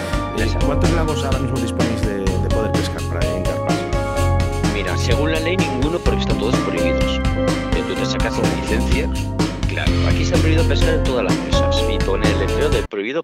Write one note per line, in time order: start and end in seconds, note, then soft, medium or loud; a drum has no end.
0.00 0.37 F3 medium
0.00 0.38 A#3 soft
0.00 0.62 C4 medium
0.00 0.14 D4 medium
0.00 2.28 E4 medium
0.00 2.28 F4 medium
0.00 2.23 A#4 medium
0.00 0.60 C5 medium
0.00 0.12 D5 medium
0.00 2.28 E5 medium
0.00 2.28 F5 medium
0.00 6.03 G#5 medium
0.00 2.23 D6 medium
0.12 0.35 G1 medium
0.12 0.37 D4 medium
0.12 0.61 D5 medium
0.12 kick medium
0.12 snare soft
0.12 closed hi-hat medium
0.37 0.70 F1 medium
0.37 1.30 F3 soft
0.37 0.84 A#3 soft
0.37 1.31 D4 medium
0.37 closed hi-hat medium
0.60 0.83 C4 medium
0.60 0.85 C5 medium
0.60 kick medium
0.60 closed hi-hat medium
0.73 1.06 F1 medium
0.84 1.07 A#3 medium
0.84 1.06 A#4 medium
0.84 snare loud
0.84 closed hi-hat medium
1.08 1.52 F1 medium
1.08 1.31 A#3 medium
1.08 1.57 A#4 medium
1.08 closed hi-hat medium
1.21 closed hi-hat medium
1.32 1.53 F3 soft
1.32 1.53 A#3 soft
1.32 1.53 D4 soft
1.32 kick medium
1.32 closed hi-hat medium
1.56 2.00 F2 medium
1.56 1.78 C4 medium
1.56 1.80 C5 medium
1.56 closed hi-hat medium
1.80 2.13 D4 medium
1.80 2.13 D5 medium
1.80 snare loud
1.80 closed hi-hat medium
2.03 2.25 G1 medium
2.03 kick medium
2.03 closed hi-hat soft
2.26 2.60 F1 medium
2.26 4.13 F3 soft
2.26 4.13 G#3 soft
2.26 2.51 C#4 medium
2.26 6.03 G#4 medium
2.26 6.03 C#6 medium
2.26 kick loud
2.26 closed hi-hat medium
2.50 3.19 C#4 medium
2.50 3.24 C#5 medium
2.50 kick medium
2.50 closed hi-hat medium
2.62 2.95 F1 medium
2.74 snare loud
2.74 closed hi-hat medium
2.97 3.42 F1 medium
2.97 closed hi-hat medium
3.21 3.44 D#4 medium
3.21 3.46 D#5 medium
3.21 kick medium
3.21 closed hi-hat medium
3.45 3.89 G#1 medium
3.45 3.68 C#4 medium
3.45 3.69 C#5 medium
3.45 kick medium
3.45 closed hi-hat medium
3.68 3.92 F4 medium
3.68 3.93 F5 medium
3.68 snare loud
3.68 closed hi-hat medium
3.93 4.15 G1 medium
3.93 4.16 C#4 medium
3.93 4.14 C#5 medium
3.93 kick medium
3.93 snare soft
3.93 open hi-hat medium
4.16 4.49 F1 loud
4.16 4.48 F3 medium
4.16 4.48 G#3 soft
4.16 4.49 C#4 medium
4.16 5.09 C#5 loud
4.16 closed hi-hat medium
4.40 kick medium
4.40 closed hi-hat medium
4.51 4.85 F1 medium
4.51 closed hi-hat soft
4.64 snare loud
4.64 closed hi-hat medium
4.87 5.32 F1 medium
4.87 5.09 F3 soft
4.87 5.10 G#3 soft
4.87 5.10 C#4 soft
4.87 closed hi-hat medium
5.00 closed hi-hat soft
5.10 5.56 C#4 medium
5.10 5.60 C#5 medium
5.10 kick medium
5.10 closed hi-hat medium
5.35 5.79 G#1 medium
5.35 closed hi-hat medium
5.59 6.04 G#3 medium
5.59 6.08 G#4 medium
5.59 snare loud
5.59 closed hi-hat medium
5.82 6.04 A#1 medium
5.82 kick medium
5.82 open hi-hat medium
6.05 6.39 C2 loud
6.05 6.29 G3 medium
6.05 9.82 G4 medium
6.05 6.55 G4 medium
6.05 9.82 E5 medium
6.05 7.94 C6 medium
6.05 kick loud
6.05 closed hi-hat medium
6.30 6.98 E3 medium
6.30 6.98 G3 soft
6.30 6.77 C4 medium
6.30 kick medium
6.30 closed hi-hat medium
6.42 6.75 C2 medium
6.42 closed hi-hat soft
6.53 6.70 D4 medium
6.53 6.67 D5 medium
6.53 snare loud
6.53 closed hi-hat medium
6.69 6.77 D5 medium
6.76 7.26 C2 medium
6.76 7.33 C4 medium
6.76 7.32 C5 loud
6.76 closed hi-hat medium
7.01 kick medium
7.01 closed hi-hat medium
7.25 7.69 G1 medium
7.25 kick medium
7.25 closed hi-hat medium
7.36 7.47 C4 medium
7.36 7.46 C5 medium
7.48 7.71 C4 medium
7.48 7.73 C5 medium
7.48 snare loud
7.48 closed hi-hat medium
7.72 7.95 A#1 medium
7.72 7.95 A#3 medium
7.72 7.97 A#4 medium
7.72 kick medium
7.72 snare soft
7.72 open hi-hat medium
7.96 8.30 C2 medium
7.96 8.68 C4 medium
7.96 9.35 C5 medium
7.96 9.84 A#5 medium
7.96 closed hi-hat medium
8.20 kick medium
8.20 closed hi-hat medium
8.32 8.65 C2 medium
8.32 closed hi-hat soft
8.44 snare loud
8.44 closed hi-hat medium
8.67 9.12 C2 medium
8.67 9.83 E3 medium
8.67 9.83 G3 soft
8.67 9.83 C4 medium
8.67 closed hi-hat medium
8.80 closed hi-hat soft
8.92 kick medium
8.92 closed hi-hat medium
9.15 9.59 G1 medium
9.15 closed hi-hat medium
9.39 snare loud
9.39 closed hi-hat medium
9.63 9.85 G1 medium
9.63 kick medium
9.63 open hi-hat soft
9.86 10.31 F1 loud
9.86 11.52 C3 medium
9.86 11.49 F3 medium
9.86 11.49 A3 soft
9.86 11.52 A3 medium
9.86 10.81 C4 medium
9.86 11.52 F4 medium
9.86 kick loud
9.86 crash medium
10.11 kick medium
10.11 closed hi-hat medium
10.34 11.05 F1 loud
10.34 snare loud
10.34 closed hi-hat medium
10.57 10.81 A#3 medium
10.57 10.80 A#4 medium
10.57 closed hi-hat medium
10.81 11.50 C4 medium
10.81 11.55 C5 medium
10.81 kick medium
10.81 closed hi-hat medium
11.05 11.50 A1 medium
11.05 kick medium
11.05 closed hi-hat medium
11.29 snare loud
11.29 closed hi-hat medium
11.53 12.20 E1 loud
11.53 12.86 C#3 medium
11.53 12.86 A3 medium
11.53 11.76 C#4 medium
11.53 12.86 E4 medium
11.53 11.77 C#5 loud
11.53 kick loud
11.53 snare soft
11.53 closed hi-hat medium
11.77 12.22 A3 medium
11.77 12.21 A4 medium
11.77 closed hi-hat medium
12.00 kick medium
12.00 closed hi-hat medium
12.24 12.86 E1 loud
12.24 12.86 E3 medium
12.24 12.47 A3 soft
12.24 12.86 C#4 medium
12.24 snare loud
12.24 closed hi-hat medium
12.46 12.86 A3 medium
12.46 12.86 A4 loud
12.46 closed hi-hat medium
12.61 closed hi-hat medium
12.72 kick medium
12.72 closed hi-hat medium